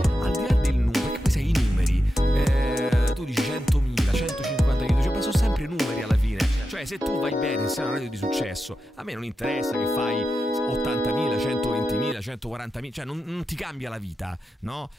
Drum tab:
HH |x-x-x-x-x-x-x-x-|x-x-x-x-x-x-x-x-|----------------|----------------|
SD |------o---o-----|------o---o-----|------o---o-----|----------------|
BD |o--o----o-o-----|o--o----o-o---o-|o--o----o-o-----|----------------|

HH |----------------|
SD |----------------|
BD |----------------|